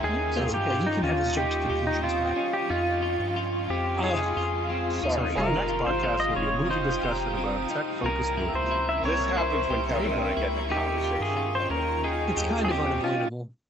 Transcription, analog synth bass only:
\new Staff \with { instrumentName = "Analog synth bass" } { \clef bass \time 4/4 \key ees \mixolydian \tempo 4 = 90 ees,8. g,8. ees,4 ees,4 r8 | f,8. g,8. f,4 f,4 ees,8 | f,,8. aes,,8. f,,4 f,,4 r8 | c,8. des,8. c,4 c,4 des,8 |
ees,8. g,8. ees,4 ees,4 r8 | }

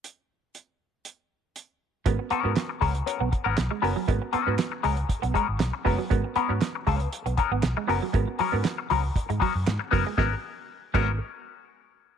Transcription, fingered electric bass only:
\new Staff \with { instrumentName = "Fingered electric bass" } { \clef bass \time 4/4 \key gis \minor \tempo 4 = 118 r1 | gis,,16 r8 gis,16 r8 cis,8 r16 b,,16 r16 gis,,16 b,,16 r16 fis,,16 r16 | gis,,16 r8 gis,16 r8 cis,8 r16 b,,16 r16 gis,,16 b,,16 r16 fis,,16 r16 | gis,,16 r8 gis,16 r8 cis,8 r16 b,,16 r16 gis,,16 b,,16 r16 fis,,16 r16 |
gis,,16 r8 gis,16 r8 cis,8 r16 gis,16 r16 fis,16 gis,16 r16 fis,,16 r16 | gis,,16 r4 r16 gis,,8 r2 | }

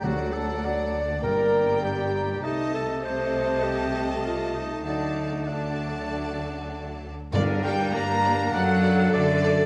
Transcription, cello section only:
\new Staff \with { instrumentName = "Cello section" } { \clef bass \time 4/4 \key g \minor \tempo 4 = 100 d,2 g,2 | c1 | d2.~ d8 r8 | d8 g8 bes4 fis4 d4 | }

